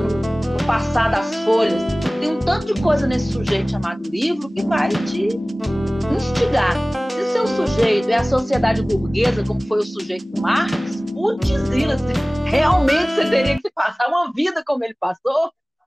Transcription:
Already playing: fingered electric bass E1, tenor saxophone G3, tine electric piano G3 B3 D4 E4 C5
0.09 shaker
0.23 tenor saxophone A3, shaker
0.42 tenor saxophone B3, shaker
0.59 tenor saxophone D4, snare, clap, closed hi-hat, shaker
0.79 shaker
0.94 tenor saxophone E4, shaker
1.15 tenor saxophone D4, shaker
1.32 tenor saxophone E4, closed hi-hat, shaker
1.52 shaker
1.64 tine electric piano G3 B3 D4
1.69 tine electric piano F4, shaker
1.75 tine electric piano G4
1.88 fingered electric bass G1, shaker
2.02 tenor saxophone B3, closed hi-hat, shaker
2.06 snare, clap
2.25 shaker
2.41 fingered electric bass E1, shaker
2.61 shaker
2.75 fingered electric bass F1, tine electric piano G3 A3 C4, closed hi-hat, shaker
2.79 tine electric piano D4
2.86 tine electric piano E4
2.99 shaker
3.13 fingered electric bass F1, shaker
3.31 shaker
3.47 fingered electric bass C2, snare, clap, closed hi-hat, shaker
3.68 shaker
3.83 shaker
4.04 shaker
4.22 closed hi-hat, shaker
4.41 shaker
4.57 tine electric piano G3 A3 C4, shaker
4.61 tine electric piano D4
4.68 tine electric piano E4
4.78 shaker
4.90 closed hi-hat, shaker
4.95 snare, clap
5.14 shaker
5.30 shaker
5.49 shaker
5.61 tine electric piano F#3, tenor saxophone A3, closed hi-hat, shaker
5.66 fingered electric bass E1, tenor saxophone G3, tine electric piano B3 D4 E4
5.71 tine electric piano G3
5.87 shaker
6.01 tenor saxophone A3, shaker
6.14 tenor saxophone C4
6.19 shaker
6.23 tenor saxophone B3
6.35 snare, clap, closed hi-hat, shaker
6.56 shaker
6.71 tenor saxophone D4, shaker
6.92 tenor saxophone C4, shaker
7.10 tenor saxophone B3, closed hi-hat, shaker
7.29 shaker
7.43 tine electric piano G3 B3 D4, tenor saxophone C4, shaker
7.48 tine electric piano G4
7.66 fingered electric bass G1, tenor saxophone D4, shaker
7.79 tenor saxophone B3, closed hi-hat, shaker
7.83 snare, clap
8.02 shaker
8.18 fingered electric bass E1, shaker
8.38 shaker
8.53 fingered electric bass F1, tine electric piano G3 A3 C4, closed hi-hat, shaker
8.58 tine electric piano E4
8.75 shaker
8.90 fingered electric bass F1, shaker
9.24 fingered electric bass C2, snare, clap, closed hi-hat, shaker
9.45 shaker
9.60 shaker
9.81 shaker
9.99 closed hi-hat, shaker
10.19 shaker
10.34 tine electric piano G3 A3 C4, shaker
10.38 tine electric piano E4
10.56 shaker
10.69 closed hi-hat, shaker
10.73 snare, clap
10.92 shaker
11.07 shaker
11.38 tenor saxophone F#3, tine electric piano G3, closed hi-hat, shaker
11.43 fingered electric bass E1, tenor saxophone G3, tine electric piano B3 D4 E4, kick, shaker
11.65 shaker
11.78 tenor saxophone A3, shaker
11.94 tenor saxophone C4, shaker
12.00 tenor saxophone B3
12.14 tenor saxophone D4, snare, closed hi-hat, shaker
12.16 clap, shaker
12.35 shaker
12.50 tenor saxophone E4, shaker
12.53 shaker
12.71 tenor saxophone D4, kick, shaker
12.88 tenor saxophone E4, closed hi-hat, shaker
13.09 shaker
13.23 tine electric piano G3 B3 D4, shaker
13.28 tine electric piano E4
13.45 fingered electric bass G1, shaker

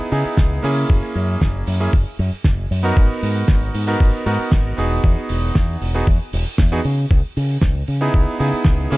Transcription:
0.12 fingered electric bass C#3, electric grand piano B3 D#4 E4 G#4, open hi-hat
0.25 muted fingered electric bass stroke
0.37 fingered electric bass C#2, kick, snare
0.63 fingered electric bass C#3, electric grand piano A#3 C#4 E4 G#4, open hi-hat
0.90 fingered electric bass F#1, kick
1.15 fingered electric bass F#2, open hi-hat
1.41 fingered electric bass F#1, kick, snare
1.67 fingered electric bass F#2, open hi-hat
1.80 electric grand piano A#3 C#4 E4 G#4
1.93 fingered electric bass F#1, kick
2.19 fingered electric bass F#2, open hi-hat
2.32 muted fingered electric bass stroke
2.44 fingered electric bass F#1, kick, snare
2.71 fingered electric bass F#2, open hi-hat
2.83 electric grand piano B3 D#4 F#4 A#4
2.97 fingered electric bass G#1, kick
3.23 fingered electric bass G#2, open hi-hat
3.48 fingered electric bass G#1, kick, snare
3.74 fingered electric bass G#2, open hi-hat
3.87 electric grand piano B3 D#4 F#4 A#4
4.00 fingered electric bass G#1, kick
4.26 fingered electric bass G#2, electric grand piano B3 D#4 F#4 A#4, open hi-hat
4.39 muted fingered electric bass stroke
4.52 fingered electric bass G#1, kick, snare
4.77 fingered electric bass E1, electric grand piano B3 D#4 F#4 G#4, open hi-hat
5.04 fingered electric bass E2, kick
5.29 fingered electric bass E1, open hi-hat
5.55 fingered electric bass E2, kick, snare
5.81 fingered electric bass E1, open hi-hat
5.94 electric grand piano B3 D#4 F#4 G#4
6.07 fingered electric bass E2, kick
6.33 fingered electric bass E1, open hi-hat
6.58 fingered electric bass E2, kick, snare
6.72 electric grand piano B3 D#4 F#4 G#4
6.84 fingered electric bass C#3, open hi-hat
7.11 fingered electric bass C#2, kick
7.37 fingered electric bass C#3, open hi-hat
7.61 fingered electric bass C#2, kick, snare
7.87 fingered electric bass C#3, open hi-hat
8.01 electric grand piano B3 D#4 E4 G#4
8.14 fingered electric bass C#2, kick
8.39 fingered electric bass C#3, electric grand piano B3 D#4 E4 G#4, open hi-hat
8.53 muted fingered electric bass stroke
8.65 fingered electric bass C#2, kick, snare
8.90 fingered electric bass C#3, electric grand piano A#3 C#4 E4 G#4, open hi-hat

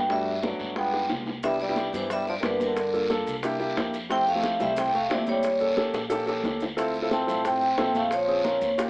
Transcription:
Already playing: upright bass G2
0.09 trombone G3, grand piano A3 B3 D4 F#4, vibraphone E5, high bongo, high conga, long guiro
0.27 high conga
0.42 trombone F#3, grand piano A3 B3 D4 F#4, vibraphone D5, high bongo, high conga, short guiro
0.60 upright bass G2, high bongo, high conga, short guiro
0.76 grand piano G#3 B3 D4 F4, trombone B3, vibraphone G5, high bongo, high conga, long guiro
0.93 high bongo, high conga
1.09 upright bass C2, low bongo, high conga, short guiro
1.26 low bongo, high conga, short guiro
1.43 trombone G3, grand piano B3 D4 E4 G4, vibraphone E5, high bongo, long guiro, maracas
1.60 trombone G3, vibraphone D5, high conga, maracas
1.69 grand piano B3 D4 E4 G4
1.76 high bongo, high conga, short guiro, maracas
1.93 upright bass G2, trombone E3, grand piano B3 D4 E4 G4, vibraphone C5, high bongo, high conga, low conga, short guiro, maracas
2.10 trombone G3, vibraphone E5, high bongo, high conga, low conga, long guiro, maracas
2.27 trombone F3, vibraphone D5, high bongo, high conga, maracas
2.40 upright bass G2, trombone C3, grand piano B3 D4 E4 G4, vibraphone A#4, high bongo, low bongo, high conga, short guiro, maracas
2.45 trombone D3, vibraphone B4
2.60 trombone D3, vibraphone A#4, high bongo, high conga, short guiro, maracas
2.77 high bongo, high conga, long guiro, maracas
2.94 grand piano A#3 D4 F4 A4, high conga, maracas
3.10 grand piano A#3 D4 F4 A4, high bongo, high conga, short guiro, maracas
3.26 upright bass C2, high bongo, high conga, short guiro, maracas
3.43 grand piano A#3 D4 E4 G4, high bongo, high conga, long guiro, maracas
3.59 grand piano A#3 D4 E4 G4, high conga, maracas
3.77 upright bass F2, high bongo, low bongo, high conga, short guiro, maracas
3.94 high bongo, short guiro, maracas
4.09 grand piano A3 C4 E4 G4, trombone C4, vibraphone G5, high bongo, high conga, long guiro, maracas
4.27 trombone A3, vibraphone F5, high conga, maracas
4.35 grand piano A3 C4 E4 G4
4.43 high bongo, high conga, short guiro, maracas
4.60 upright bass C2, trombone G3, grand piano A3 C4 E4 G4, vibraphone E5, high bongo, high conga, low conga, short guiro, maracas
4.76 trombone C4, vibraphone G5, high bongo, high conga, low conga, long guiro, maracas
4.94 trombone A3, vibraphone F5, high bongo, high conga, maracas
5.10 upright bass D#2, trombone F3, grand piano A3 C4 E4 G4, vibraphone D5, high bongo, low bongo, high conga, short guiro, maracas
5.26 trombone G3, vibraphone C#5, high bongo, high conga, short guiro, maracas
5.43 high bongo, high conga, long guiro, maracas
5.59 grand piano A#3 C#4 G4 A4, high conga, maracas
5.77 grand piano A#3 C#4 G4 A4, high bongo, high conga, short guiro, maracas
5.93 upright bass A#1, high bongo, high conga, short guiro, maracas
6.10 grand piano A#3 C#4 G4 A4, high bongo, high conga, long guiro, maracas
6.26 grand piano A#3 C#4 G4 A4, high bongo, high conga, maracas
6.44 upright bass D2, low bongo, high conga, short guiro, maracas
6.60 low bongo, short guiro, maracas
6.77 grand piano C4 E4 F4 A4, high bongo, high conga, long guiro, maracas
6.94 high conga, maracas
7.02 grand piano C4 E4 F4 A4
7.11 trombone C4, vibraphone A5, high bongo, high conga, short guiro, maracas
7.27 upright bass A1, grand piano C4 E4 F4 A4, high bongo, high conga, low conga, short guiro, maracas
7.45 trombone C4, vibraphone G5, high bongo, high conga, long guiro, maracas
7.61 high bongo, high conga, maracas
7.78 upright bass A#1, grand piano C4 E4 F4 A4, high bongo, low bongo, high conga, short guiro, maracas
7.95 trombone A3, vibraphone F5, high bongo, high conga, short guiro, maracas
8.11 trombone F3, vibraphone C#5, high bongo, high conga, long guiro, maracas
8.28 grand piano C4 C#4 F4 G#4, high conga, maracas
8.44 grand piano C4 C#4 F4 A#4, high bongo, high conga, short guiro, maracas
8.61 upright bass D#2, high bongo, high conga, short guiro, maracas
8.78 grand piano A#3 C#4 F4 G4, high bongo, high conga, long guiro, maracas

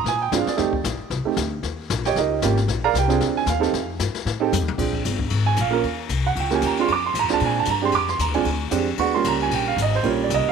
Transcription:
0.04 upright bass A#2, brush sweep, snare
0.08 grand piano G#5
0.22 grand piano G5
0.32 upright bass G2, grand piano G#3 C4 D4 F4 F5, snare, hi-hat pedal
0.47 grand piano D5, muted upright bass stroke, snare
0.57 upright bass F2, grand piano A3 C4 D#4 G4, brush sweep, snare
0.73 kick
0.84 upright bass A#1, snare, hi-hat pedal
0.99 muted upright bass stroke
1.10 upright bass C2, brush sweep, snare
1.25 grand piano A3 C4 D#4 G4, muted upright bass stroke
1.37 upright bass D2, snare, hi-hat pedal
1.63 upright bass D#2, brush sweep, snare
1.90 upright bass A#1, snare, hi-hat pedal
2.05 grand piano G4 C#5 D#5 G5, snare
2.16 upright bass C#2, grand piano D#4 G4 A#4 D#5, brush sweep, snare
2.42 upright bass G#1, grand piano A#3 C#4 F4 G4, snare, hi-hat pedal
2.57 snare
2.68 upright bass A#1, brush sweep, snare
2.84 grand piano A#4 D5 F5 A#5
2.94 upright bass C2, snare, hi-hat pedal
2.98 grand piano G4 G5
3.08 grand piano C4 D4 F4 G#4, snare
3.20 upright bass D2, brush sweep, snare
3.37 grand piano G#5
3.46 upright bass D#2, grand piano F5, snare, hi-hat pedal
3.60 grand piano C4 D#4 G4 A4, snare
3.73 upright bass F2, brush sweep, snare
3.99 upright bass G2, snare, hi-hat pedal
4.15 snare
4.25 upright bass A2, brush sweep, snare
4.40 grand piano C4 D#4 G4 A4
4.52 upright bass F2, hi-hat pedal, high tom
4.62 upright bass D#2
4.68 upright bass C2, high tom
4.78 upright bass A#1, grand piano C4 D4 F4 G#4, kick, crash
4.93 kick, ride
5.05 upright bass G1, hi-hat pedal, ride
5.19 kick
5.30 upright bass G#1, ride
5.46 grand piano G#5
5.56 upright bass A#1, hi-hat pedal, ride
5.61 grand piano F5
5.70 grand piano A#3 C#4 F4 A#4, ride
5.83 upright bass D#2, ride
6.09 upright bass C2, hi-hat pedal, ride
6.27 grand piano F#5
6.35 upright bass C#2, ride
6.40 grand piano G5
6.51 grand piano A#3 C#4 F4 G4, snare
6.55 grand piano G#5
6.62 upright bass D#2, hi-hat pedal, ride
6.66 grand piano A#5
6.77 grand piano G#3 C4 D4 F4, ride
6.81 grand piano C6
6.88 upright bass F2, grand piano C#6, ride
6.92 grand piano D6
7.06 grand piano C6
7.14 upright bass G#2, hi-hat pedal, ride
7.19 upright bass F2, grand piano A#5
7.29 upright bass D2, grand piano G#3 C4 D4 F4, snare
7.33 grand piano A5
7.40 upright bass A#2, ride
7.46 grand piano G#5
7.59 grand piano A5
7.65 upright bass G2, hi-hat pedal, ride
7.70 grand piano A#5
7.82 grand piano G#3 C4 D4 G4 C6
7.92 upright bass F2, grand piano D6, ride
8.08 grand piano C6, snare
8.19 upright bass D#2, grand piano A#5, hi-hat pedal, ride
8.28 upright bass D2
8.34 upright bass A#1, grand piano G#3 C4 D4 F4 G#5, ride
8.45 upright bass D2, ride
8.71 upright bass F2, grand piano G#3 C4 D4 G4, hi-hat pedal, ride
8.98 upright bass D#2, grand piano G#3 B3 D4 F#4 C#6, ride
9.15 grand piano G3 A#3 C#4 F4 C6
9.24 upright bass C#2, grand piano A#5, hi-hat pedal, ride
9.40 grand piano G#5, ride
9.50 upright bass A#1, ride
9.55 grand piano G5
9.68 grand piano F5
9.77 upright bass G#1, hi-hat pedal, ride
9.82 grand piano D#5
9.93 grand piano C5, ride
10.03 upright bass A#1, grand piano G3 A#3 C#4 F4 C#5, ride
10.23 grand piano D5
10.30 upright bass C2, hi-hat pedal, ride
10.34 grand piano D#5
10.45 grand piano F5, muted upright bass stroke

